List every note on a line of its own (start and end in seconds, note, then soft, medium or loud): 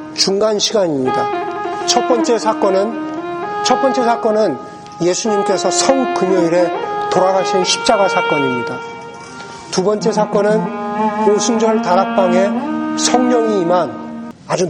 0.00 0.27 D#4 medium
1.06 1.34 G#4 loud
1.33 1.43 F4 medium
1.41 1.49 G#4 medium
1.48 1.57 F4 medium
1.56 1.66 G#4 medium
1.65 1.74 F4 medium
1.73 1.83 G#4 medium
1.81 2.14 F4 loud
2.12 2.38 D#4 medium
2.39 2.66 D#4 medium
2.65 2.90 F4 medium
2.91 3.19 D#4 medium
3.17 3.44 F4 medium
3.43 4.48 G#4 loud
5.26 5.54 G#4 medium
5.52 6.32 F4 medium
6.31 6.55 D#4 medium
6.56 6.78 F4 medium
6.76 6.84 A#4 medium
6.82 7.35 G#4 medium
7.36 7.64 G#4 medium
7.63 9.21 A#4 loud
9.72 13.96 A#3 medium
10.01 10.09 F3 medium
10.08 10.17 G#3 medium
10.15 10.25 F3 medium
10.24 10.34 G#3 medium
10.32 10.40 F3 medium
10.38 10.50 G#3 medium
10.49 10.67 F3 medium
10.65 11.59 G#3 medium
11.58 12.66 A#3 loud
12.64 14.31 D#4 medium
13.97 14.31 A#3 medium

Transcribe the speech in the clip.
중간 시간입니다. 첫 번째 사건은 첫 번째 사건은 예수님께서 성금요일에 돌아가신 십자가 사건입니다. 두 번째 사건은 오순절 다락방에 성령이 임한 아주